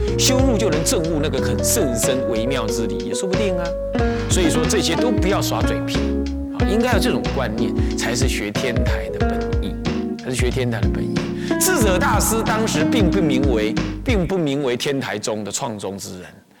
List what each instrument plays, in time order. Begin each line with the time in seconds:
0.07 upright bass A#1, tine electric piano G#3 C#4 F4 A#4, closed hi-hat
0.28 tine electric piano C#5
0.39 kick, closed hi-hat
0.72 upright bass G#1, snare, closed hi-hat
1.04 upright bass F#1, closed hi-hat
1.37 upright bass E1, tine electric piano G#3 D4 F#4 B4, closed hi-hat
1.59 tine electric piano D5, closed hi-hat
1.70 closed hi-hat
1.82 tine electric piano E5
2.02 upright bass F#1, tine electric piano C#5, snare, closed hi-hat
2.36 upright bass G#1, closed hi-hat
2.47 tine electric piano B4
2.56 closed hi-hat
2.68 tine electric piano A#3 B3 F#4 A#4, closed hi-hat
3.00 closed hi-hat
3.12 tine electric piano B4
3.33 upright bass G1, tine electric piano C#5, snare, closed hi-hat
3.65 closed hi-hat
3.95 upright bass G#1, hollow-body jazz guitar B3, kick, crash
3.99 hollow-body jazz guitar A#3, closed hi-hat
4.19 closed hi-hat
4.30 tine electric piano G#3 B3 D#4 F#4 A#4, kick, closed hi-hat
4.45 hollow-body jazz guitar C#4
4.54 hollow-body jazz guitar B3
4.64 upright bass D#2, snare, closed hi-hat
4.93 tine electric piano G#3 A#3 C#4 F4, hollow-body jazz guitar D4, closed hi-hat
4.97 hollow-body jazz guitar D#4, tine electric piano G#4
5.18 kick
5.29 upright bass A#1, closed hi-hat
5.61 hollow-body jazz guitar C#4, kick, closed hi-hat
5.94 upright bass C#2, tine electric piano G#3 A#3 C#4 F4 G#4, snare, closed hi-hat
6.26 closed hi-hat
6.48 muted upright bass stroke
6.60 upright bass E1, hollow-body jazz guitar B3, kick, closed hi-hat
6.80 closed hi-hat
6.91 tine electric piano G#3 B3 D4 E4 F#4, kick, closed hi-hat
7.24 upright bass B1, snare, closed hi-hat
7.57 upright bass A1, tine electric piano A3 B3 C#4 E4 F#4, closed hi-hat
7.78 kick
7.91 closed hi-hat
8.22 kick, closed hi-hat
8.44 muted upright bass stroke
8.55 upright bass G1, tine electric piano C#5 E5, snare, closed hi-hat
8.76 tine electric piano B4 D#5, kick
8.87 tine electric piano A4 C#5, kick, closed hi-hat
9.09 tine electric piano G#4 B4
9.20 upright bass G#1, hollow-body jazz guitar A#3, kick, closed hi-hat
9.41 closed hi-hat
9.53 kick, closed hi-hat
9.85 upright bass D#2, tine electric piano G#3 A#3 B3 D#4 F#4, snare, closed hi-hat
10.19 closed hi-hat
10.39 kick
10.51 upright bass A#1, closed hi-hat
10.83 tine electric piano F3 G#3 A#3 C#4 F4, kick, closed hi-hat
11.16 upright bass D#1, snare, closed hi-hat
11.48 hollow-body jazz guitar E4, closed hi-hat
11.80 upright bass E1, tine electric piano F#3 G#3 B3 D4 E4, kick, closed hi-hat
12.02 closed hi-hat
12.14 kick, closed hi-hat
12.46 upright bass B1, snare, closed hi-hat
12.75 hollow-body jazz guitar D4
12.79 upright bass G#1, tine electric piano F#3 G#3 A#3 B3 D#4, hollow-body jazz guitar D#4, closed hi-hat
13.00 kick, closed hi-hat
13.12 closed hi-hat
13.43 kick, closed hi-hat
13.77 upright bass G1, snare, closed hi-hat
14.09 kick, closed hi-hat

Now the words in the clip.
修入就能证悟那个很甚深微妙之理，也说不定啊。所以说，这些都不要耍嘴皮。应该有这种观念，才是学天台的本意，才是学天台的本意。智者大师当时并不名为，并不名为天台宗的创宗之人，